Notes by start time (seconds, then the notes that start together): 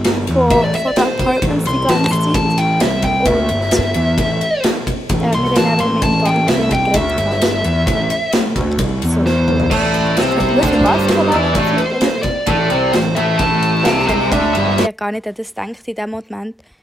Already playing: G1
0.04 snare, ride
0.27 E2, ride
0.50 A1 E5, kick, ride
0.64 D5
0.74 E5, ride
0.87 D5
0.96 C5, snare, ride
1.19 kick, ride
1.42 A1, kick, ride
1.66 C2 C6, ride
1.89 A1 A5, snare, ride
2.11 A1 C6, ride
2.34 A1 A5, kick, ride
2.58 G5, ride
2.80 C2 E5, snare, ride
3.02 G5, kick, ride
3.25 D2 E5, kick, ride
3.49 G1, ride
3.61 snare
3.71 snare, ride
3.94 E2, ride
4.18 A1, kick, ride
4.41 ride
4.64 snare, ride
4.87 kick, ride
5.09 A1, kick, ride
5.33 C2 C6, ride
5.45 snare
5.56 A1 A5, snare, ride
5.79 A1 C6, ride
6.02 A1 A5, kick, ride
6.25 G5, ride
6.48 C2 E5, snare, ride
6.71 G5, kick, ride
6.94 D2 E5, kick, ride
7.18 G1, ride
7.30 snare
7.42 snare, ride
7.64 E2, ride
7.87 A1, kick, ride
8.10 ride
8.33 snare, ride
8.56 D2, kick, ride
8.79 C2, kick, ride
9.02 E2, ride
9.26 C5, snare
9.48 mid tom
9.60 floor tom
9.71 A1 A2 A3 D5, kick, crash
9.94 ride
10.17 C2 C3 C4, snare, ride
10.25 C5
10.38 C5, kick, ride
10.62 D2 D3 D4 C5, kick, ride
10.85 G1 G2 G3, ride
10.99 snare
11.08 snare, ride
11.30 E2 E3 E4 D5, ride
11.54 A1 A2 A3 D5, kick, ride
11.78 C5, ride
12.01 snare, ride
12.22 D5, kick, ride
12.47 A1 A2 A3, kick, ride
12.70 C2 C3 C4, ride
12.92 A1 A2 C5, snare, ride
13.15 A1 A2 A3 E5, ride
13.38 A1 A2 A3 A5, kick, ride
13.63 ride
13.85 C2 C3 C4, snare, ride
14.07 C5, kick, ride
14.32 D2 D3 D4 E5, kick, ride
14.53 G1 G2 G3 E5, ride
14.78 snare, ride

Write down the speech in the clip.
von, von den Apartments die ganze Zeit und äh, wir haben auch im Gang mit ihnen geredet. Also. Mhm. So. Es ist wieder gut. eine Maske anlegen, um mit denen zu reden? Ja, keine Ahnung. Ich habe gar nicht an das gedacht in dem Moment.